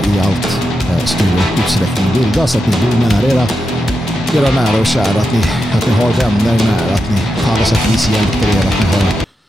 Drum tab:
CC |----------------|----------------|----------------|----------------|
RD |x-x-x-x-x-x-x---|x-x-x-x-x-x-x-x-|x-x-x-x-x-x-x-x-|x-x-x-x-x-x-x-x-|
SD |----o------oo-o-|----o-------o---|----o-------o---|----o-------o--o|
FT |----------------|----------------|----------------|----------------|
BD |o-------o-------|--------o-------|o-------o-----o-|--------o-------|

CC |----------------|x-x-x-x-x-x-x-x-|
RD |x-x-x-x-x-x-----|----------------|
SD |----o-------o---|----o-------o---|
FT |--------------o-|----------------|
BD |o-------o-------|oooo-ooooooo-ooo|